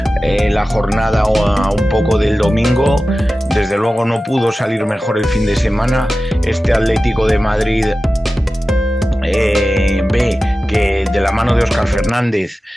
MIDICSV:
0, 0, Header, 1, 5, 480
1, 0, Start_track
1, 0, Tempo, 431655
1, 61, Time_signature, 4, 2, 24, 8
1, 13451, End_track
2, 0, Start_track
2, 0, Title_t, "Grand piano"
2, 0, Program_c, 0, 0
2, 60, Note_on_c, 0, 79, 102
2, 406, Note_off_c, 0, 79, 0
2, 426, Note_on_c, 0, 77, 79
2, 759, Note_off_c, 0, 77, 0
2, 779, Note_on_c, 0, 77, 73
2, 975, Note_off_c, 0, 77, 0
2, 1021, Note_on_c, 0, 79, 91
2, 1217, Note_off_c, 0, 79, 0
2, 1258, Note_on_c, 0, 76, 85
2, 1936, Note_off_c, 0, 76, 0
2, 1977, Note_on_c, 0, 72, 107
2, 2324, Note_off_c, 0, 72, 0
2, 2349, Note_on_c, 0, 76, 70
2, 2680, Note_off_c, 0, 76, 0
2, 2699, Note_on_c, 0, 74, 93
2, 2896, Note_off_c, 0, 74, 0
2, 2940, Note_on_c, 0, 72, 96
2, 3392, Note_off_c, 0, 72, 0
2, 3422, Note_on_c, 0, 74, 82
2, 3617, Note_off_c, 0, 74, 0
2, 3663, Note_on_c, 0, 76, 80
2, 3858, Note_off_c, 0, 76, 0
2, 3899, Note_on_c, 0, 79, 96
2, 4245, Note_off_c, 0, 79, 0
2, 4265, Note_on_c, 0, 77, 82
2, 4598, Note_off_c, 0, 77, 0
2, 4621, Note_on_c, 0, 77, 72
2, 4817, Note_off_c, 0, 77, 0
2, 4864, Note_on_c, 0, 79, 87
2, 5058, Note_off_c, 0, 79, 0
2, 5104, Note_on_c, 0, 76, 76
2, 5298, Note_off_c, 0, 76, 0
2, 5339, Note_on_c, 0, 74, 77
2, 5536, Note_off_c, 0, 74, 0
2, 5582, Note_on_c, 0, 72, 78
2, 5777, Note_off_c, 0, 72, 0
2, 5822, Note_on_c, 0, 71, 115
2, 6167, Note_off_c, 0, 71, 0
2, 6188, Note_on_c, 0, 74, 77
2, 6520, Note_off_c, 0, 74, 0
2, 6540, Note_on_c, 0, 72, 89
2, 6736, Note_off_c, 0, 72, 0
2, 6782, Note_on_c, 0, 71, 85
2, 7233, Note_off_c, 0, 71, 0
2, 7260, Note_on_c, 0, 74, 72
2, 7456, Note_off_c, 0, 74, 0
2, 7504, Note_on_c, 0, 76, 80
2, 7698, Note_off_c, 0, 76, 0
2, 7743, Note_on_c, 0, 79, 110
2, 8087, Note_off_c, 0, 79, 0
2, 8110, Note_on_c, 0, 77, 83
2, 8441, Note_off_c, 0, 77, 0
2, 8461, Note_on_c, 0, 77, 75
2, 8656, Note_off_c, 0, 77, 0
2, 8703, Note_on_c, 0, 79, 92
2, 8898, Note_off_c, 0, 79, 0
2, 8940, Note_on_c, 0, 76, 85
2, 9617, Note_off_c, 0, 76, 0
2, 9658, Note_on_c, 0, 72, 112
2, 10005, Note_off_c, 0, 72, 0
2, 10031, Note_on_c, 0, 76, 72
2, 10361, Note_off_c, 0, 76, 0
2, 10381, Note_on_c, 0, 74, 94
2, 10577, Note_off_c, 0, 74, 0
2, 10621, Note_on_c, 0, 72, 102
2, 11072, Note_off_c, 0, 72, 0
2, 11103, Note_on_c, 0, 74, 85
2, 11298, Note_off_c, 0, 74, 0
2, 11341, Note_on_c, 0, 76, 85
2, 11537, Note_off_c, 0, 76, 0
2, 11580, Note_on_c, 0, 79, 100
2, 11926, Note_off_c, 0, 79, 0
2, 11946, Note_on_c, 0, 77, 83
2, 12279, Note_off_c, 0, 77, 0
2, 12301, Note_on_c, 0, 77, 78
2, 12497, Note_off_c, 0, 77, 0
2, 12542, Note_on_c, 0, 79, 93
2, 12737, Note_off_c, 0, 79, 0
2, 12784, Note_on_c, 0, 76, 79
2, 12979, Note_off_c, 0, 76, 0
2, 13019, Note_on_c, 0, 74, 80
2, 13216, Note_off_c, 0, 74, 0
2, 13262, Note_on_c, 0, 72, 81
2, 13451, Note_off_c, 0, 72, 0
2, 13451, End_track
3, 0, Start_track
3, 0, Title_t, "Synth pluck"
3, 0, Program_c, 1, 84
3, 0, Note_on_c, 1, 47, 76
3, 0, Note_on_c, 1, 52, 94
3, 0, Note_on_c, 1, 59, 85
3, 60, Note_on_c, 1, 40, 85
3, 287, Note_off_c, 1, 47, 0
3, 300, Note_on_c, 1, 47, 71
3, 525, Note_off_c, 1, 40, 0
3, 538, Note_on_c, 1, 40, 70
3, 767, Note_off_c, 1, 47, 0
3, 780, Note_on_c, 1, 47, 98
3, 781, Note_off_c, 1, 52, 0
3, 1007, Note_off_c, 1, 40, 0
3, 1021, Note_off_c, 1, 59, 0
3, 1021, Note_on_c, 1, 40, 68
3, 1246, Note_off_c, 1, 47, 0
3, 1259, Note_on_c, 1, 47, 77
3, 1500, Note_on_c, 1, 52, 94
3, 1742, Note_on_c, 1, 59, 77
3, 1980, Note_off_c, 1, 47, 0
3, 1980, Note_off_c, 1, 52, 0
3, 1980, Note_on_c, 1, 48, 92
3, 1981, Note_off_c, 1, 40, 0
3, 1981, Note_off_c, 1, 59, 0
3, 2223, Note_on_c, 1, 52, 72
3, 2448, Note_off_c, 1, 48, 0
3, 2462, Note_on_c, 1, 48, 78
3, 2688, Note_off_c, 1, 52, 0
3, 2701, Note_on_c, 1, 52, 92
3, 2929, Note_off_c, 1, 48, 0
3, 2942, Note_on_c, 1, 48, 75
3, 3167, Note_off_c, 1, 52, 0
3, 3180, Note_on_c, 1, 52, 78
3, 3421, Note_on_c, 1, 55, 103
3, 3662, Note_on_c, 1, 72, 89
3, 4141, Note_off_c, 1, 48, 0
3, 4381, Note_off_c, 1, 52, 0
3, 4621, Note_off_c, 1, 55, 0
3, 4861, Note_off_c, 1, 72, 0
3, 13451, End_track
4, 0, Start_track
4, 0, Title_t, "808-style bass"
4, 0, Program_c, 2, 38
4, 61, Note_on_c, 2, 28, 108
4, 291, Note_off_c, 2, 28, 0
4, 300, Note_on_c, 2, 28, 104
4, 423, Note_off_c, 2, 28, 0
4, 429, Note_on_c, 2, 28, 104
4, 1228, Note_off_c, 2, 28, 0
4, 1260, Note_on_c, 2, 28, 102
4, 1491, Note_off_c, 2, 28, 0
4, 1501, Note_on_c, 2, 28, 108
4, 1623, Note_off_c, 2, 28, 0
4, 1628, Note_on_c, 2, 28, 99
4, 1734, Note_off_c, 2, 28, 0
4, 1741, Note_on_c, 2, 28, 107
4, 1971, Note_off_c, 2, 28, 0
4, 1981, Note_on_c, 2, 36, 112
4, 2333, Note_off_c, 2, 36, 0
4, 2349, Note_on_c, 2, 36, 96
4, 2457, Note_off_c, 2, 36, 0
4, 2462, Note_on_c, 2, 36, 103
4, 3153, Note_off_c, 2, 36, 0
4, 3180, Note_on_c, 2, 36, 106
4, 3533, Note_off_c, 2, 36, 0
4, 3549, Note_on_c, 2, 36, 101
4, 3887, Note_off_c, 2, 36, 0
4, 5821, Note_on_c, 2, 28, 106
4, 6060, Note_on_c, 2, 31, 100
4, 6077, Note_off_c, 2, 28, 0
4, 6181, Note_off_c, 2, 31, 0
4, 6189, Note_on_c, 2, 28, 98
4, 6297, Note_off_c, 2, 28, 0
4, 6301, Note_on_c, 2, 28, 106
4, 6992, Note_off_c, 2, 28, 0
4, 7020, Note_on_c, 2, 40, 109
4, 7373, Note_off_c, 2, 40, 0
4, 7388, Note_on_c, 2, 28, 109
4, 7627, Note_on_c, 2, 35, 107
4, 7644, Note_off_c, 2, 28, 0
4, 7735, Note_off_c, 2, 35, 0
4, 7741, Note_on_c, 2, 28, 115
4, 7971, Note_off_c, 2, 28, 0
4, 7980, Note_on_c, 2, 28, 110
4, 8102, Note_off_c, 2, 28, 0
4, 8109, Note_on_c, 2, 28, 106
4, 8908, Note_off_c, 2, 28, 0
4, 8940, Note_on_c, 2, 28, 102
4, 9171, Note_off_c, 2, 28, 0
4, 9180, Note_on_c, 2, 28, 110
4, 9303, Note_off_c, 2, 28, 0
4, 9309, Note_on_c, 2, 28, 102
4, 9417, Note_off_c, 2, 28, 0
4, 9421, Note_on_c, 2, 28, 106
4, 9651, Note_off_c, 2, 28, 0
4, 9661, Note_on_c, 2, 36, 112
4, 10013, Note_off_c, 2, 36, 0
4, 10028, Note_on_c, 2, 36, 103
4, 10133, Note_off_c, 2, 36, 0
4, 10139, Note_on_c, 2, 36, 105
4, 10831, Note_off_c, 2, 36, 0
4, 10860, Note_on_c, 2, 36, 102
4, 11213, Note_off_c, 2, 36, 0
4, 11229, Note_on_c, 2, 36, 102
4, 11567, Note_off_c, 2, 36, 0
4, 11581, Note_on_c, 2, 36, 113
4, 11811, Note_off_c, 2, 36, 0
4, 11821, Note_on_c, 2, 36, 107
4, 11943, Note_off_c, 2, 36, 0
4, 11948, Note_on_c, 2, 36, 103
4, 12748, Note_off_c, 2, 36, 0
4, 12781, Note_on_c, 2, 36, 105
4, 13011, Note_off_c, 2, 36, 0
4, 13023, Note_on_c, 2, 36, 107
4, 13144, Note_off_c, 2, 36, 0
4, 13149, Note_on_c, 2, 36, 102
4, 13257, Note_off_c, 2, 36, 0
4, 13262, Note_on_c, 2, 28, 111
4, 13451, Note_off_c, 2, 28, 0
4, 13451, End_track
5, 0, Start_track
5, 0, Title_t, "Drums"
5, 61, Note_on_c, 9, 36, 120
5, 61, Note_on_c, 9, 42, 69
5, 172, Note_off_c, 9, 36, 0
5, 172, Note_off_c, 9, 42, 0
5, 428, Note_on_c, 9, 42, 75
5, 429, Note_on_c, 9, 36, 96
5, 539, Note_off_c, 9, 42, 0
5, 540, Note_off_c, 9, 36, 0
5, 780, Note_on_c, 9, 42, 79
5, 891, Note_off_c, 9, 42, 0
5, 1021, Note_on_c, 9, 42, 87
5, 1133, Note_off_c, 9, 42, 0
5, 1260, Note_on_c, 9, 36, 100
5, 1372, Note_off_c, 9, 36, 0
5, 1388, Note_on_c, 9, 42, 75
5, 1499, Note_off_c, 9, 42, 0
5, 1501, Note_on_c, 9, 38, 112
5, 1612, Note_off_c, 9, 38, 0
5, 1629, Note_on_c, 9, 36, 97
5, 1740, Note_off_c, 9, 36, 0
5, 1741, Note_on_c, 9, 42, 74
5, 1742, Note_on_c, 9, 37, 101
5, 1820, Note_off_c, 9, 42, 0
5, 1820, Note_on_c, 9, 42, 56
5, 1853, Note_off_c, 9, 37, 0
5, 1901, Note_off_c, 9, 42, 0
5, 1901, Note_on_c, 9, 42, 42
5, 1980, Note_off_c, 9, 42, 0
5, 1980, Note_on_c, 9, 42, 68
5, 1981, Note_on_c, 9, 36, 116
5, 2091, Note_off_c, 9, 42, 0
5, 2092, Note_off_c, 9, 36, 0
5, 2348, Note_on_c, 9, 42, 75
5, 2349, Note_on_c, 9, 36, 98
5, 2459, Note_off_c, 9, 42, 0
5, 2460, Note_off_c, 9, 36, 0
5, 2700, Note_on_c, 9, 42, 78
5, 2812, Note_off_c, 9, 42, 0
5, 2941, Note_on_c, 9, 38, 106
5, 3053, Note_off_c, 9, 38, 0
5, 3180, Note_on_c, 9, 36, 100
5, 3292, Note_off_c, 9, 36, 0
5, 3308, Note_on_c, 9, 42, 75
5, 3419, Note_off_c, 9, 42, 0
5, 3549, Note_on_c, 9, 36, 97
5, 3660, Note_off_c, 9, 36, 0
5, 3661, Note_on_c, 9, 42, 70
5, 3662, Note_on_c, 9, 37, 98
5, 3772, Note_off_c, 9, 42, 0
5, 3773, Note_off_c, 9, 37, 0
5, 3789, Note_on_c, 9, 42, 73
5, 3900, Note_off_c, 9, 42, 0
5, 3901, Note_on_c, 9, 36, 113
5, 3901, Note_on_c, 9, 38, 92
5, 4012, Note_off_c, 9, 36, 0
5, 4012, Note_off_c, 9, 38, 0
5, 5821, Note_on_c, 9, 36, 118
5, 5821, Note_on_c, 9, 42, 72
5, 5821, Note_on_c, 9, 49, 106
5, 5932, Note_off_c, 9, 36, 0
5, 5932, Note_off_c, 9, 42, 0
5, 5932, Note_off_c, 9, 49, 0
5, 6188, Note_on_c, 9, 42, 76
5, 6189, Note_on_c, 9, 36, 105
5, 6299, Note_off_c, 9, 42, 0
5, 6300, Note_off_c, 9, 36, 0
5, 6541, Note_on_c, 9, 42, 83
5, 6652, Note_off_c, 9, 42, 0
5, 6781, Note_on_c, 9, 38, 107
5, 6893, Note_off_c, 9, 38, 0
5, 7020, Note_on_c, 9, 36, 103
5, 7132, Note_off_c, 9, 36, 0
5, 7149, Note_on_c, 9, 42, 79
5, 7260, Note_off_c, 9, 42, 0
5, 7389, Note_on_c, 9, 36, 99
5, 7500, Note_off_c, 9, 36, 0
5, 7501, Note_on_c, 9, 42, 74
5, 7502, Note_on_c, 9, 37, 102
5, 7612, Note_off_c, 9, 42, 0
5, 7613, Note_off_c, 9, 37, 0
5, 7628, Note_on_c, 9, 42, 76
5, 7739, Note_off_c, 9, 42, 0
5, 7741, Note_on_c, 9, 36, 117
5, 7741, Note_on_c, 9, 42, 72
5, 7852, Note_off_c, 9, 36, 0
5, 7852, Note_off_c, 9, 42, 0
5, 8108, Note_on_c, 9, 36, 104
5, 8108, Note_on_c, 9, 42, 76
5, 8219, Note_off_c, 9, 42, 0
5, 8220, Note_off_c, 9, 36, 0
5, 8461, Note_on_c, 9, 42, 83
5, 8572, Note_off_c, 9, 42, 0
5, 8701, Note_on_c, 9, 42, 88
5, 8812, Note_off_c, 9, 42, 0
5, 8940, Note_on_c, 9, 36, 102
5, 9052, Note_off_c, 9, 36, 0
5, 9068, Note_on_c, 9, 42, 76
5, 9179, Note_off_c, 9, 42, 0
5, 9181, Note_on_c, 9, 38, 114
5, 9292, Note_off_c, 9, 38, 0
5, 9309, Note_on_c, 9, 36, 102
5, 9420, Note_off_c, 9, 36, 0
5, 9421, Note_on_c, 9, 42, 75
5, 9422, Note_on_c, 9, 37, 101
5, 9501, Note_off_c, 9, 42, 0
5, 9501, Note_on_c, 9, 42, 61
5, 9533, Note_off_c, 9, 37, 0
5, 9582, Note_off_c, 9, 42, 0
5, 9582, Note_on_c, 9, 42, 45
5, 9661, Note_off_c, 9, 42, 0
5, 9661, Note_on_c, 9, 36, 125
5, 9661, Note_on_c, 9, 42, 72
5, 9772, Note_off_c, 9, 36, 0
5, 9772, Note_off_c, 9, 42, 0
5, 10028, Note_on_c, 9, 36, 105
5, 10028, Note_on_c, 9, 42, 78
5, 10139, Note_off_c, 9, 36, 0
5, 10139, Note_off_c, 9, 42, 0
5, 10380, Note_on_c, 9, 42, 82
5, 10491, Note_off_c, 9, 42, 0
5, 10621, Note_on_c, 9, 38, 106
5, 10732, Note_off_c, 9, 38, 0
5, 10860, Note_on_c, 9, 36, 102
5, 10971, Note_off_c, 9, 36, 0
5, 10988, Note_on_c, 9, 42, 74
5, 11099, Note_off_c, 9, 42, 0
5, 11229, Note_on_c, 9, 36, 99
5, 11340, Note_off_c, 9, 36, 0
5, 11341, Note_on_c, 9, 42, 76
5, 11342, Note_on_c, 9, 37, 101
5, 11452, Note_off_c, 9, 42, 0
5, 11453, Note_off_c, 9, 37, 0
5, 11468, Note_on_c, 9, 42, 75
5, 11580, Note_off_c, 9, 42, 0
5, 11581, Note_on_c, 9, 36, 121
5, 11581, Note_on_c, 9, 42, 74
5, 11692, Note_off_c, 9, 36, 0
5, 11692, Note_off_c, 9, 42, 0
5, 11948, Note_on_c, 9, 42, 77
5, 11949, Note_on_c, 9, 36, 97
5, 12059, Note_off_c, 9, 42, 0
5, 12060, Note_off_c, 9, 36, 0
5, 12300, Note_on_c, 9, 37, 94
5, 12301, Note_on_c, 9, 42, 82
5, 12411, Note_off_c, 9, 37, 0
5, 12412, Note_off_c, 9, 42, 0
5, 12541, Note_on_c, 9, 42, 86
5, 12653, Note_off_c, 9, 42, 0
5, 12781, Note_on_c, 9, 36, 103
5, 12892, Note_off_c, 9, 36, 0
5, 12908, Note_on_c, 9, 42, 76
5, 13020, Note_off_c, 9, 42, 0
5, 13021, Note_on_c, 9, 38, 113
5, 13132, Note_off_c, 9, 38, 0
5, 13149, Note_on_c, 9, 36, 100
5, 13261, Note_off_c, 9, 36, 0
5, 13261, Note_on_c, 9, 42, 47
5, 13324, Note_off_c, 9, 42, 0
5, 13324, Note_on_c, 9, 42, 54
5, 13388, Note_off_c, 9, 42, 0
5, 13388, Note_on_c, 9, 42, 67
5, 13451, Note_off_c, 9, 42, 0
5, 13451, End_track
0, 0, End_of_file